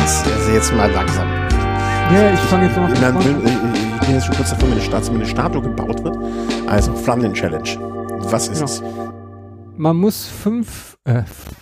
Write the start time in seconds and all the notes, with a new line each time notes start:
Already playing: D#2 D#3 A#3 D#4 G4 A#4 D#5 G5 D#6
0.23 D2 D3 C4 D4 F#4 G#4 A4 C5 F#5 A5 D6, snare, closed hi-hat
0.32 A4
0.66 closed hi-hat
1.07 F#1 F#4, closed hi-hat
1.50 G1 G2 A#3 D4 F4 F#4 G4 A#4 F5 G5, kick, closed hi-hat
1.59 G4
1.95 closed hi-hat
2.43 closed hi-hat
2.94 snare
3.20 snare
3.45 G5, snare
3.74 snare
4.00 F1 F5, snare
4.32 snare
4.58 G1 G2 A#3 D4 F4 G4 D5, kick, crash
4.63 G4
6.49 snare
6.78 kick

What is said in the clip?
Was? Also jetzt mal langsam. Ja, yeah, ich, ich fange jetzt mal ich, von will, ich bin jetzt schon kurz davor, mir eine, Statue, mir eine Statue gebaut wird. Also Flammen Challenge. Was ist genau. es? Man muss fünf, äh,